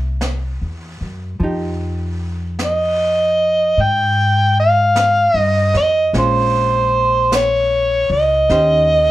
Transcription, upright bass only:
0.00 0.56 C2 medium
0.61 0.98 E2 soft
1.01 1.38 F#2 soft
1.40 3.73 F2 medium
3.77 5.31 G#2 medium
5.34 5.71 G2 soft
5.74 6.11 F2 soft
6.13 8.06 A#1 medium
8.10 8.47 C#2 medium
8.50 9.10 D#2 medium

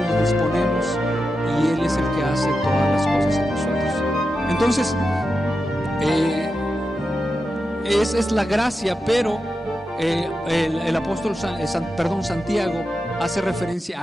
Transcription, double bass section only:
0.07 0.45 A1 medium
0.50 0.88 A1 medium
0.93 1.31 A#1 medium
1.35 1.73 A#1 medium
1.77 2.15 C2 medium
2.20 2.58 C2 medium
2.63 3.01 G1 medium
3.07 3.45 G1 medium
3.50 3.88 D#2 medium
3.93 4.30 D#2 medium
4.36 4.74 F#1 medium
4.80 5.18 F#1 medium
5.22 5.62 G1 medium
5.66 6.09 F1 soft
6.10 6.53 D#2 soft
6.54 6.98 C2 soft
6.98 7.87 D2 soft
7.90 8.57 D2 soft
8.79 9.15 G1 soft
9.22 9.58 G1 soft
9.65 10.01 G1 soft
10.08 10.44 G1 soft
10.50 10.87 F#1 soft
10.94 11.30 F#1 soft
11.37 11.73 G1 soft
11.81 12.16 G1 soft
12.24 12.59 A#1 soft
12.66 13.01 A#1 soft
13.09 13.44 A#1 soft
13.51 13.73 A#1 soft

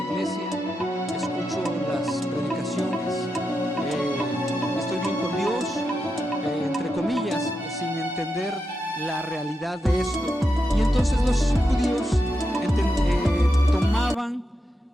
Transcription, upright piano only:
0.10 0.19 D4 medium
0.24 0.43 E4 medium
0.52 0.61 D4 medium
0.66 0.75 E4 medium
0.80 0.99 F#4 medium
1.08 1.18 E4 medium
1.22 1.41 D4 medium
1.51 1.60 E4 medium
1.65 1.84 D4 medium
1.93 2.03 D4 medium
2.07 2.26 C#4 medium
2.35 2.45 D4 medium
2.49 2.69 E4 medium
2.78 2.87 D4 medium
2.92 3.02 E4 medium
3.06 3.25 F#4 medium
3.35 3.44 E4 medium
3.49 3.68 D4 medium
3.77 3.87 E4 medium
3.91 4.10 D4 medium
4.20 4.29 D4 medium
4.34 4.53 C#4 medium
4.62 4.72 D4 medium
4.76 4.95 E4 medium
5.04 5.14 D4 medium
5.19 5.28 E4 medium
5.33 5.52 F#4 medium
5.61 5.71 E4 medium
5.75 5.94 D4 medium
6.04 6.13 E4 medium
6.18 6.37 D4 medium
6.46 6.55 D4 medium
6.60 6.79 C#4 medium
6.88 6.98 D4 medium
7.03 7.22 E4 medium
7.31 7.40 D4 medium
7.45 7.54 E4 medium
9.86 10.05 F#4 medium
10.14 10.23 E4 medium
10.28 10.47 D4 medium
10.56 10.66 E4 medium
10.70 10.89 D4 medium
10.98 11.08 D4 medium
11.13 11.32 B3 medium
11.41 11.50 D4 medium
11.55 11.74 E4 medium
11.83 11.93 D4 medium
11.98 12.07 E4 medium
12.12 12.31 F#4 medium
12.40 12.50 E4 medium
12.54 12.73 D4 medium
12.82 12.92 E4 medium
12.97 13.16 D4 medium
13.25 13.35 D4 loud
13.39 13.58 B3 medium
13.68 13.77 D4 medium
13.82 14.01 E4 medium
14.10 14.14 D4 medium

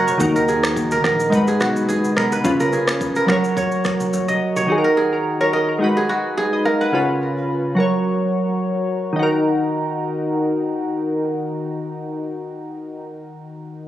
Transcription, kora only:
0.00 0.35 A#4 medium
0.00 0.94 C#5 medium
0.36 0.91 A#4 medium
0.49 1.47 G#4 medium
0.92 1.04 A#4 medium
1.04 2.16 A#4 medium
1.48 1.88 G#4 medium
1.60 3.07 F#4 medium
1.88 2.72 G#4 medium
2.17 2.38 A#4 medium
2.32 2.66 B4 medium
2.60 3.16 A#4 medium
2.73 4.09 G#4 medium
3.16 3.28 A#4 medium
3.29 4.56 A#4 medium
3.57 4.56 C#5 medium
4.28 5.35 D#5 medium
4.56 5.71 C#5 medium
4.84 5.40 A#4 medium
4.97 5.96 G#4 medium
5.41 5.53 A#4 medium
5.53 6.65 A#4 medium
5.97 6.37 G#4 medium
6.09 7.56 F#4 medium
6.37 7.74 G#4 medium
6.65 6.87 A#4 medium
6.81 8.04 B4 medium

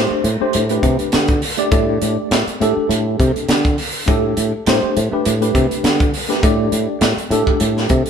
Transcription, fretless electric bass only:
0.11 muted fretless electric bass stroke soft
0.24 0.39 A2 medium
0.41 muted fretless electric bass stroke soft
0.55 0.81 A2 medium
0.83 0.97 C3 loud
1.01 muted fretless electric bass stroke soft
1.14 1.40 D3 medium
1.72 1.98 A2 loud
2.02 2.16 A2 medium
2.31 2.45 A2 medium
2.47 muted fretless electric bass stroke soft
2.61 2.75 A2 medium
2.77 muted fretless electric bass stroke soft
2.89 3.16 A2 medium
3.20 3.34 C3 loud
3.36 muted fretless electric bass stroke soft
3.49 3.75 D3 medium
4.08 4.34 A2 medium
4.37 4.51 A2 medium
4.67 4.81 A2 medium
4.83 muted fretless electric bass stroke soft
4.97 5.11 A2 medium
5.12 muted fretless electric bass stroke soft
5.26 5.52 A2 medium
5.55 5.69 C3 loud
5.71 muted fretless electric bass stroke soft
5.84 6.10 D3 medium
6.43 6.69 A2 medium
6.72 6.87 A2 medium
7.01 7.16 A2 medium
7.17 muted fretless electric bass stroke soft
7.31 7.45 A2 medium
7.47 muted fretless electric bass stroke soft
7.61 7.87 A2 medium
7.90 8.05 C3 medium

